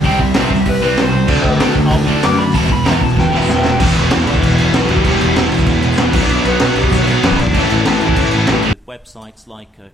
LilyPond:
<<
  \new Staff \with { instrumentName = "Lead electric guitar" } { \time 4/4 \key e \minor \tempo 4 = 192 << { g''8 e''4. b'8 b'8 c''4~ | c''4 r2 d'''8 b''8 | a''8 b''8 ais''8 a''8 g''8 e''8 g''8 g''8 | r1 |
r1 | r1 | r1 | } \\ { r1 | r1 | r2. <b b'>8. <d' d''>16 | <e e'>8 <e e'>4 <e e'>2 <g g'>8 |
<g g'>4 r2 <e e'>8. <d' d''>16~ | <d' d''>8 <b b'>4 <g g'>8 <fis fis'>8 <fis fis'>8 <e e'>8 <d' d''>8 | <e e'>4. <e e'>4 r8 <e e'>8. r16 | } >> }
  \new Staff \with { instrumentName = "Distorted electric guitar" } { \clef bass \time 4/4 \key e \minor <c g c'>2~ <c g c'>8 <c g c'>8 <c g c'>4 | <d a d'>2~ <d a d'>8 <d a d'>8 <d a d'>4 | <e, b, e>2~ <e, b, e>8 <e, b, e>8 <e, b, e>4 | <e, b, e>4. <e, b, e>2~ <e, b, e>8 |
<e, b, e>4. <e, b, e>2 <b, fis b>8~ | <b, fis b>4 <b, fis b>2~ <b, fis b>8 r8 | <a, e a>4. <a, e a>2~ <a, e a>8 | }
  \new Staff \with { instrumentName = "Distorted electric guitar" } { \clef bass \time 4/4 \key e \minor <c g c'>8 <c g>8 <c g c'>8 <c g>8 <c g>8 <c g c'>8 <c g>8 <c g>8 | <d a d'>8 <d a>8 <d a d'>8 <d a>8 <d a>8 <d a d'>8 <d a>8 <d a>8 | <e, b, e>8 <e, b,>8 <e, b, e>8 <e, b,>8 <e, b,>8 <e, b, e>8 <e, b,>8 <e, b,>8 | <e, b, e>2.~ <e, b, e>8 <e, b, e>8 |
<e, b, e>2.~ <e, b, e>8 <b, fis b>8~ | <b, fis b>2. <b, fis b>8 r8 | <a, e a>2.~ <a, e a>8 <a, e a>8 | }
  \new Staff \with { instrumentName = "Overdriven electric guitar" } { \clef bass \time 4/4 \key e \minor <c g c'>8 <c g>8 <c g c'>8 <c g>8 <c g>8 <c g c'>8 <c g>8 <c g>8 | <d a d'>8 <d a>8 <d a d'>8 <d a>8 <d a>8 <d a d'>8 <d a>8 <d a>8 | <e, b, e>8 <e, b,>8 <e, b, e>8 <e, b,>8 <e, b,>8 <e, b, e>8 <e, b,>8 <e, b,>8 | <e, b, e>2~ <e, b, e>8 <e, b, e>8 <e, b, e>4 |
<e, b, e>2~ <e, b, e>8 <e, b, e>8 <e, b, e>8 <b, fis b>8~ | <b, fis b>2 <b, fis b>8 <b, fis b>4 r8 | <a, e a>2~ <a, e a>8 <a, e a>8 <a, e a>4 | }
  \new Staff \with { instrumentName = "Picked electric bass" } { \clef bass \time 4/4 \key e \minor c,8 c,8 c,8 c,8 c,8 c,8 c,4 | d,8 d,8 d,8 d,8 d,8 d,8 fis,4 | e,,8 e,,8 e,,8 e,,8 e,,8 e,,8 e,,4 | e,,8 e,,8 e,8 e,,8 e,,4 b,,8 e,,8 |
e,,8 e,,8 e,,8 e,,8 e,,8 e,,8 e,,8 b,,8 | b,,8 b,,8 b,8 b,,8 b,,4 fis,8 b,,8 | a,,8 a,,8 a,,8 a,,8 a,,8 a,,8 a,,8 a,,8 | }
  \new DrumStaff \with { instrumentName = "Drums" } \drummode { \time 4/4 <hho bd>8 bd8 <hho sn>8 bd8 <hho bd>4 <hho sn>4 | <cymc bd>8 bd8 <hho sn>8 bd8 <hho bd>4 <hho sn>4 | <hho bd>8 bd8 <hho sn>8 bd8 <bd sn>8 sn8 sn8 sn8 | <cymc bd>8 cymc8 <cymc sn>8 cymc16 bd16 <cymc bd>8 cymc8 <cymc sn>8 cymc16 bd16 |
<cymc bd>8 cymc8 <cymc sn>8 cymc16 bd16 <cymc bd>8 cymc8 <cymc sn>8 <cymc bd>8 | cymc8 cymc8 <cymc sn>8 cymc16 bd16 <cymc bd>8 cymc8 <cymc sn>8 cymc16 bd16 | <cymc bd>8 cymc8 <cymc sn>8 cymc16 bd16 <cymc bd>8 cymc8 <cymc sn>8 cymc8 | }
>>